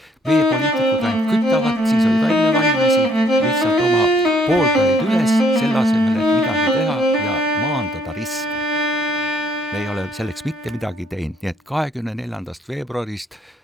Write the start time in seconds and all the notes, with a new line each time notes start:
0.26 D#4
0.52 D4
0.61 D4
0.77 C4
1.01 A#3
1.11 A3
1.26 A3
1.44 C4
1.62 A#3
1.79 A3
2.29 D#4
2.53 D4
2.61 D4
2.77 C4
3.05 A#3
3.12 A3
3.29 C4
3.44 D4
3.61 D#4
3.78 F4
4.25 D#4
4.50 D4
4.58 D4
4.75 C4
4.99 A#3
5.07 A3
5.22 A3
5.39 C4
5.55 A#3
5.71 A3
6.18 D#4
6.42 D4
6.52 D4
6.67 C4
6.90 A#3
6.97 C4
7.14 D4
8.05 D4